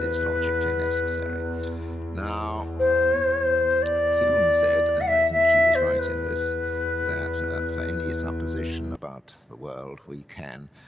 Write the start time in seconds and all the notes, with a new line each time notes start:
Already playing: E2 B4
2.79 C5
3.82 D5
4.99 E2 F#5
5.07 E5
5.31 E5
5.75 C5
5.99 B4